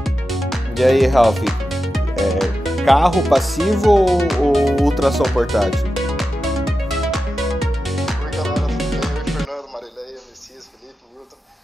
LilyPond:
<<
  \new Staff \with { instrumentName = "Synth pluck" } { \time 4/4 \key fis \mixolydian \tempo 4 = 127 r1 | dis''8 cis''4 b'4. ais'8 cis''8 | fis''4 r2. | cis''8 b'4 cis''8 dis''8 e''8 cis''8 b'8 |
ais'2.~ ais'8 r8 | }
  \new Staff \with { instrumentName = "Synth arpeggio sound" } { \time 4/4 \key fis \mixolydian cis''16 ais'16 fis'16 cis'16 ais16 cis''16 ais'16 fis'16 cis'16 ais16 ais'16 ais'16 fis''16 cis'16 cis'16 ais'16 | gis'16 e'16 cis'16 b16 gis16 gis'16 e'16 cis'16 b16 gis16 gis'16 e'16 gis'16 e'16 cis'16 b16 | b16 dis''16 b'16 fis'16 dis'16 b16 dis''16 b'16 dis''16 b'16 fis'16 dis'16 b16 dis''16 b'16 fis'16 | cis'16 gis16 cis''16 gis'16 cis''16 gis'16 e'16 cis'16 gis16 cis''16 gis'16 e'16 cis'16 gis16 cis''16 gis'16 |
cis''16 ais'16 fis'16 cis'16 ais16 cis''16 ais'16 fis'16 cis'16 ais16 cis''16 ais'16 cis''16 ais'16 fis'16 cis'16 | }
  \new Staff \with { instrumentName = "Analog synth pad" } { \clef bass \time 4/4 \key fis \mixolydian <ais, cis fis cis' fis'>1 | <e gis b e'>1 | <b, dis fis dis' fis'>1 | <gis, cis e cis' e'>1 |
<ais, cis fis cis' fis'>1 | }
  \new Staff \with { instrumentName = "Analog synth bass" } { \clef bass \time 4/4 \key fis \mixolydian r8 fis,8 r8 fis,8 r8 fis,8 r8 fis,8 | r8 e,8 r8 e,8 r8 e,8 r8 e,8 | r8 dis,8 r8 dis,8 r8 dis,8 r8 dis,8 | r8 cis,8 r8 cis,8 r8 cis,8 r8 cis,8 |
r8 fis,8 r8 fis,8 r8 fis,,8 r8 fis,,8 | }
  \new DrumStaff \with { instrumentName = "Drums" } \drummode { \time 4/4 <hh bd>8 hho16 hh16 <hc hh bd>8 hho16 hh16 <hh bd>16 hh16 hho16 hh16 <hc hh bd>8 hho16 hh16 | <hh bd>8 hho16 hh16 <hc hh bd>8 hho16 hh16 <hh bd>8 hho16 hh16 <hc hh bd>8 hho16 hh16 | <hh bd>8 hho16 hh16 <hc hh bd>8 hho16 hh16 <hh bd>8 hho16 hh16 <hc hh bd>8 hho16 hh16 | <hh bd>8 hho16 hh16 <hc hh bd>8 hho16 hh16 <hh bd>8 hho16 hh16 <hc hh bd>8 hho16 hh16 |
<hh bd>16 hh16 hho16 hho16 <hc hh bd>8 hho16 hh16 <hh bd sn>16 sn16 <hho sn>16 <hh sn>16 <hc hh bd sn>16 hh16 <hho sn>16 <hh sn>16 | }
>>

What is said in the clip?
E aí, Ralph, é, carro passivo ou, ou ultrassom portátil? Oi galera, tudo bem? Oi Fernando, Marileia, Messias, Felipe,